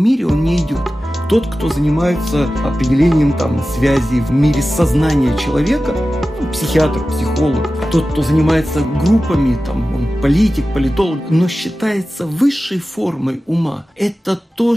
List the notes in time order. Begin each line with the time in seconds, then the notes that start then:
0.29 A1 E3 G3 A3 C4 G4, kick, shaker
0.46 A3, shaker
0.58 closed hi-hat, shaker
0.74 A1 C4, shaker
0.86 cross-stick, shaker
1.02 E2 E4, shaker
1.14 C4, closed hi-hat, shaker
1.32 shaker
1.42 A1, shaker
1.60 A3, shaker
1.70 G3, kick, cross-stick, closed hi-hat, shaker
1.87 A1 A3, shaker
2.00 shaker
2.15 A1 C4
2.27 closed hi-hat, shaker
2.44 E4, shaker
2.55 A1 C4, shaker
2.73 shaker
2.84 closed hi-hat, shaker
3.00 A1 A3, shaker
3.12 G3, cross-stick, shaker
3.29 E2 A3, shaker
3.40 closed hi-hat, shaker
3.57 C4, shaker
3.68 A1, shaker
3.86 E4, shaker
3.97 C4, kick, cross-stick, closed hi-hat, shaker
4.13 A1, shaker
4.26 shaker
4.42 A1 A3
4.53 G3, closed hi-hat, shaker
4.70 A3, shaker
4.82 B1 D3 A3 B3 F#4 A4 B4, kick, shaker
4.98 B3, shaker
5.10 closed hi-hat, shaker
5.27 B1 D4 B4, shaker
5.38 B3, cross-stick, shaker
5.55 F#1, shaker
5.67 B4, closed hi-hat, shaker
5.84 A3, shaker
5.95 B1 F#3, shaker
6.12 A3, shaker
6.23 A4, kick, cross-stick, closed hi-hat, shaker
6.40 B1 B3, shaker
6.52 shaker
6.68 B1 D4
6.80 B3 G4, closed hi-hat, shaker
6.98 shaker
7.03 B4
7.07 D2 C3 A3 G4 A4, shaker
7.25 A3, shaker
7.36 G3, closed hi-hat, shaker
7.53 D2 A3, shaker
7.65 cross-stick, shaker
7.81 A1 C4, shaker
7.93 closed hi-hat, shaker
8.09 D4, kick, shaker
8.21 D2 C4, shaker
8.39 shaker
8.49 kick, cross-stick, closed hi-hat, shaker
8.66 D2 A3, shaker
8.78 G3, shaker
8.95 D2 A3
9.06 closed hi-hat, shaker
9.23 C4, shaker
9.34 A1 E3 G3 A3 C4 G4, kick